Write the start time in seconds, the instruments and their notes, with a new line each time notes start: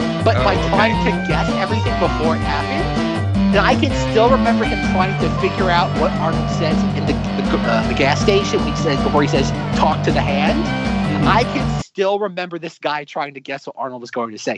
Already playing: harmonica G4
0.00 distorted electric guitar E3 E4, shaker
0.19 distorted electric guitar G2, shaker
0.37 distorted electric guitar G2 G3, kick, crash, shaker
0.56 distorted electric guitar E3 E4, kick, shaker
0.74 distorted electric guitar G2, harmonica A#5, snare, crash, shaker
0.93 distorted electric guitar F3 F4, kick, shaker
1.11 harmonica G5, muted distorted electric guitar stroke, crash, shaker
1.30 distorted electric guitar E3 E4, harmonica F5, kick, shaker
1.48 distorted electric guitar D3 D4, harmonica D5, snare, crash, shaker
1.66 distorted electric guitar G2, harmonica A#4, shaker
1.77 shaker
1.85 distorted electric guitar G2 G3, harmonica G4, kick, crash, shaker
2.03 distorted electric guitar B2 B3, harmonica F4, kick, shaker
2.13 shaker
2.23 distorted electric guitar G2, harmonica G4, snare, crash, shaker
2.42 distorted electric guitar G2 G3, kick, shaker
2.60 crash, shaker
2.78 distorted electric guitar D3 D4, kick, shaker
2.96 distorted electric guitar E3 E4, snare, crash, shaker
3.15 distorted electric guitar G2, shaker
3.34 distorted electric guitar G2 G3, kick, crash, shaker
3.52 distorted electric guitar E3 E4, kick, shaker
3.71 distorted electric guitar G2, snare, crash, shaker
3.89 distorted electric guitar C3 C4, kick, shaker
4.00 shaker
4.07 crash, shaker
4.27 distorted electric guitar A2 A3, kick
4.37 shaker
4.45 snare, crash, shaker
4.62 distorted electric guitar D3 D4, harmonica G5, kick, shaker
4.83 distorted electric guitar G2 D3 G3, kick, snare, ride
5.01 distorted electric guitar G2 D3, ride
5.18 distorted electric guitar G2, harmonica D5, kick, snare, ride
5.22 distorted electric guitar D3
5.37 distorted electric guitar G2 D3 G3, harmonica D5, ride
5.57 distorted electric guitar G2 D3, kick, snare, ride
5.76 distorted electric guitar G2 D3, ride
5.92 distorted electric guitar G2 D3 G3, harmonica E5, kick, snare, ride
6.11 distorted electric guitar G2 D3, harmonica D5
6.16 ride
6.32 distorted electric guitar G2 D3, kick, snare, ride
6.51 distorted electric guitar G2 D3, ride
6.70 distorted electric guitar G2 D3 G3, kick, snare, ride
6.89 distorted electric guitar G2 D3, ride
7.07 distorted electric guitar G2 D3, kick, snare, ride
7.25 distorted electric guitar G2 D3 G3, ride
7.44 distorted electric guitar C3 G3 C4, kick, snare, ride
7.62 distorted electric guitar A2 E3 A3, harmonica E5, ride
7.82 distorted electric guitar G2 D3 G3, kick, snare, ride
8.02 distorted electric guitar G2 D3, ride
8.16 harmonica D5
8.21 distorted electric guitar G2 D3, kick, snare, ride
8.37 distorted electric guitar G2, harmonica D5, ride
8.41 distorted electric guitar D3 G3
8.59 distorted electric guitar G2 D3, kick, snare, ride
8.78 distorted electric guitar G2 D3, ride
8.93 distorted electric guitar G2, harmonica D5
8.97 distorted electric guitar D3 G3, kick, snare, ride
9.13 distorted electric guitar G2 D3, harmonica B4
9.17 ride
9.35 distorted electric guitar G2 D3, kick, snare, ride
9.54 distorted electric guitar G2 D3, ride
9.67 harmonica A4
9.71 distorted electric guitar G2 D3 G3, kick, snare, ride
9.91 distorted electric guitar G2 D3, ride
10.09 distorted electric guitar G2 D3, kick, snare, ride
10.28 distorted electric guitar G2 D3 G3, ride
10.46 distorted electric guitar D3 A3 D4, kick, snare, ride
10.66 distorted electric guitar C3 G3 C4, harmonica G5, ride
10.84 distorted electric guitar G2 D3 G3, kick, snare, crash, shaker
11.03 distorted electric guitar G2 D3, harmonica E5, ride, shaker
11.22 distorted electric guitar G2 D3, harmonica D5, kick, snare, ride, shaker
11.41 distorted electric guitar G2 D3 G3, ride, shaker
11.56 distorted electric guitar G2 D3, harmonica D5
11.60 kick, snare, ride, shaker
11.79 distorted electric guitar G2, shaker